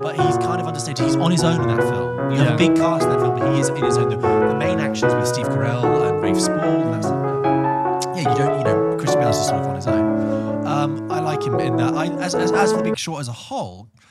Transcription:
Already playing: C#3
0.19 A#2 F#4
0.99 C#3 E4
1.38 B2
1.58 A#2
1.78 B2 B4
2.18 C#3
2.40 D#3
2.60 E3 E4
2.80 E5
3.00 B2 G#4
3.22 F#4
3.41 C#3 E4 C#5
3.62 B4
3.82 B2 G#4
4.23 A2 F#4 A4
4.42 B4
4.63 A2 C#5
5.02 B2 D#4 B4
5.42 C#3
5.83 D#3 F#4 A4
6.23 F#3 E4
6.43 D#4
6.62 E3 E4 E5
7.04 C#3 F#4
7.24 G#4
7.44 C#3 E4 G#5
7.64 A5
7.85 F#4
8.25 D3 G#4 F#5
8.46 E5
8.65 E3 A4 C#5
9.07 D3 F#4 D5
9.26 E5
9.47 C#3 F#5
9.87 A2 E4 E5
10.08 D4
10.28 C#4
10.48 D4
10.70 E4
11.10 F#4
11.32 G#4
11.53 E3 F#4 C#5
11.73 E4
11.92 D4
12.14 C#4
12.34 E3 B3 A4
12.53 A3
12.74 A3 C#5

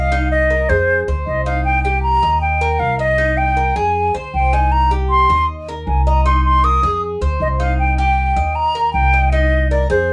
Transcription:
Already playing: C2 D#5 F5
0.12 D#4
0.32 D#5
0.50 A#4
0.69 F2 G#4 C5
1.08 D2 C5
1.27 C2 D#5
1.46 D#4 F5
1.65 G5
1.83 G4 G5
2.03 A#5
2.23 D#2 D#5
2.41 G5
2.61 A#4
2.79 C2 F5
2.99 D#5
3.18 D#4
3.37 G5
3.57 A#4
3.76 F2 G#4 G#5
4.15 D2 C5
4.34 C2 G5
4.53 D#4 G#5
4.72 A#5
4.91 G4
5.10 C6
5.29 D#2 D#5
5.68 A#4
5.87 C2 G#5
6.06 D#5 A#5
6.25 D#4 C6
6.45 C6
6.64 A#4 D#6
6.83 F2 G#4
7.21 D2 C5
7.40 C2 D#5
7.60 D#4 F5
7.79 G5
7.98 G4 G5
8.36 D#2 D#5
8.55 A#5
8.75 A#4
8.93 C2 G5
9.14 D#5
9.32 D#4 D#5
9.71 A#4 D5
9.90 F2 G#4 C5

